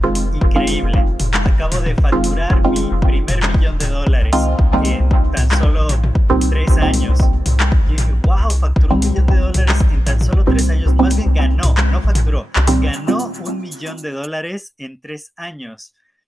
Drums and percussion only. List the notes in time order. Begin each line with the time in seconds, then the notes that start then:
0.15 open hi-hat
0.41 kick
0.67 open hi-hat, high conga
0.94 kick
1.20 mid tom, open hi-hat
1.34 clap, high conga
1.46 kick
1.72 mid tom, open hi-hat
1.86 mid tom
1.98 kick
2.24 open hi-hat
2.50 kick
2.76 open hi-hat, high conga
3.02 kick
3.28 mid tom, open hi-hat
3.43 clap, high conga
3.54 kick
3.80 mid tom, open hi-hat
4.07 kick
4.33 open hi-hat
4.59 kick
4.85 open hi-hat, high conga
5.11 kick
5.37 mid tom, open hi-hat
5.51 clap, high conga
5.63 kick
5.89 mid tom, open hi-hat
6.04 mid tom
6.15 kick
6.41 open hi-hat
6.67 kick
6.94 open hi-hat, high conga
7.20 kick
7.46 mid tom, open hi-hat
7.60 clap, high conga
7.72 kick
7.98 mid tom, open hi-hat
8.24 kick
8.50 open hi-hat
8.76 kick
9.02 open hi-hat, high conga
9.28 kick
9.54 mid tom, open hi-hat
9.69 clap, high conga
9.80 kick
10.07 mid tom, open hi-hat
10.21 mid tom
10.33 kick
10.59 open hi-hat
11.11 open hi-hat, high conga
11.63 mid tom, open hi-hat
11.77 clap, high conga
12.15 mid tom, open hi-hat
12.56 clap
12.67 open hi-hat
12.93 cabasa
13.08 cabasa
13.20 cabasa
13.34 cabasa
13.46 cabasa
13.72 cabasa
13.86 cabasa
13.98 cabasa
14.24 cabasa